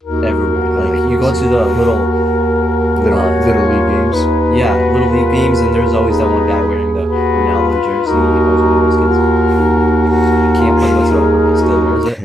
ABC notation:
X:1
M:4/4
L:1/16
Q:1/4=59
K:Ebm
V:1 name="Soprano saxophone"
B4 B8 d4 | c8 c3 z c4 | B2 B6 B8 |]
V:2 name="Clarinet"
G8 B2 B6 | c4 B4 A6- A z | G4 F2 E6 A2 G2 |]
V:3 name="Tenor saxophone"
E2 G8- G2 G2 F2 | E2 G2 F4 E3 z G2 F2 | E4 G4 G2 F2 E4 |]
V:4 name="Bass clarinet" clef=bass
E,,16 | E,,12- E,,3 z | E,,16 |]